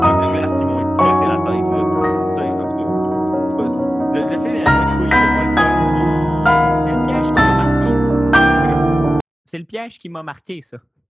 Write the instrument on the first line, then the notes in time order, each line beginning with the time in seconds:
grand piano
0.02 F#2 D#5 A#5 D#6
0.28 D#4
0.52 C#4
0.76 D#4
0.99 F#3 C#5 G#5 C#6
1.24 E3
1.48 F#3
1.72 D#4
1.94 A#4 F#5 C#6
2.01 D#6 A#6
2.17 D#4
2.41 C#4
2.63 D#4
2.87 F#3
3.11 D#4
3.34 C#4
3.58 B3
3.79 C#4
4.00 D#4
4.22 C#4
4.46 D#4
4.66 C#2 A#5 F6 A#6
4.89 D#4
5.11 B3 B5 G6 B6
5.36 D#4
5.57 F3 G#5 D#6 G#6
5.80 D#3
6.01 F3
6.23 D#4
6.45 A#4 F5 B5 F6
6.70 D#4
6.92 B3
7.14 D#4
7.37 C2 A5 E6 A6
7.64 D4
7.86 A#3
8.10 D4
8.33 E3 G5 D6 G6
8.59 D3
8.82 E3
9.04 D4